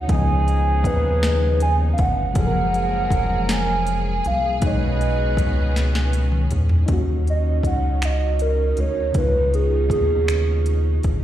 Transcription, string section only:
Already playing: C#4 D#4
0.09 B3
2.36 G#3 A#3 G#4
4.61 D#3 B3 C#4
6.87 F#3 C#4 D#4
9.13 B3 C#4

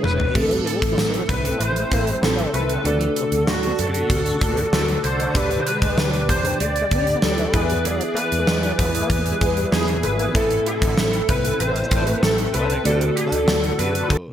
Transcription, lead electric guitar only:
0.04 B4
0.36 A4
0.66 A4
1.29 B4
1.61 C5
2.24 A4
2.55 B4
2.86 A4
3.48 F#4
3.79 A4
4.73 A4
5.04 C5
5.36 B4
5.61 C5
5.67 B4
6.30 C5
6.61 D5
7.23 A4
7.54 B4
7.86 G#4
8.16 B4
8.78 B4
9.72 G#4
10.04 B4
10.36 A4
10.67 A4
11.30 B4
11.61 C5
12.07 B4
12.23 A4
12.54 B4
12.86 A4
13.17 A4
13.79 B4
14.04 B4
14.11 A4

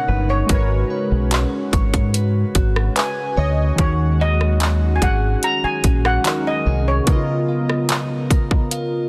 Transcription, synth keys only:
Already playing: B2 A#3 D#4 C#5
0.46 G#3 F#4 A#4
0.52 B4 C#5
2.97 G#5
3.38 D#5
3.76 D#3 C#4 F#4
3.82 G#4 F#5
6.24 D#3 C#4 F#4 G#4
6.28 A#4
7.04 C#3 B3
7.08 D#4 A#4 D#5
7.14 F4

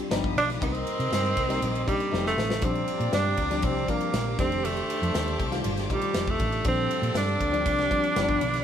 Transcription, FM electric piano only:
Already playing: G3 C4 D4 F4 G4
0.10 F3 B3 D4 D#4
0.61 G3 A#3 C4 D#4
1.48 G3 A#3 C4 D#4
1.87 G3 A#3 D4 D#4
2.12 G3 A3 C4 D#4
2.62 F3 G3 C4 D4
3.50 F3 G3 C4 D4
3.88 F3 G3 C4 D4
4.38 D#3 G3 A3 D4
5.51 D#3 G3 A3 F4
5.90 D#3 G3 A3 D#4
6.64 F3 G3 C4 D4
7.52 F3 G3 C4 D4
7.90 F3 G3 C4 D4
8.15 D#3 F3 B3 C4
8.23 D4

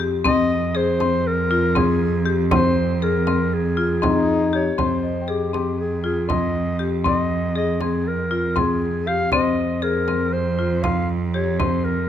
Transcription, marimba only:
0.00 G4
0.25 C4
0.75 G#4
1.01 C4
1.51 F4
1.75 C4
2.26 G4
2.51 C4
3.02 G#4
3.27 C4
3.77 F4
4.02 C4
4.53 G4
4.78 C4
5.28 G#4
5.54 C4
6.04 F4
6.29 C4
6.79 G4
7.04 C4
7.56 G#4
7.81 C4
8.31 F4
8.56 C4
9.07 G4
9.32 C4
9.82 G#4
10.08 C4
10.59 F4
10.84 C4
11.34 G4
11.60 C4

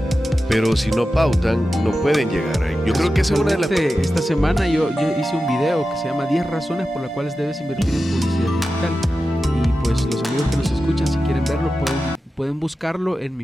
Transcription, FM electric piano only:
Already playing: B4 C5
0.92 C5
1.74 G3 A#3 D#4
1.93 A#4
2.54 A4
2.87 F#4
2.94 G4
3.35 A4
3.75 A#4
4.16 A#4
4.56 F3 A#3 D4 F5
4.97 D5
7.78 G3 A3
7.83 C4 E4
10.62 F#3 A3
10.67 C#4 E4

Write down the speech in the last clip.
Pero si no pautan, no pueden llegar. Yo creo que es una. Esta semana yo, yo hice un video que se llama 10 razones por las cuales debes invertir en publicidad digital. Y pues los amigos que nos escuchan, si quieren verlo, pueden, pueden buscarlo en mi